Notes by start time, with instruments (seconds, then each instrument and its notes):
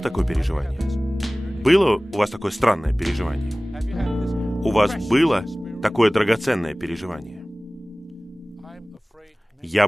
Already playing: tine electric piano F3 F#3 C4 F4 A#4 D#5
0.18 fingered electric bass A#1, kick, closed hi-hat
0.35 fingered electric bass C2, kick, closed hi-hat
0.78 fingered electric bass C2, tine electric piano G#3 A#3 E4, closed hi-hat
1.20 finger snap, snare, closed hi-hat
1.66 closed hi-hat
2.13 closed hi-hat
2.58 muted fingered electric bass stroke, closed hi-hat
2.85 fingered electric bass A#1, kick
3.02 fingered electric bass C2, tine electric piano A#3 D4 E4, finger snap, snare, closed hi-hat
3.51 fingered electric bass A1, closed hi-hat
3.80 kick, closed hi-hat
3.93 tine electric piano F3 A#3
4.00 fingered electric bass A#1, tine electric piano C4 D4
4.06 tine electric piano A4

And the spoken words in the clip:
такое переживание? Было у вас такое странное переживание? У вас было такое драгоценное переживание? Я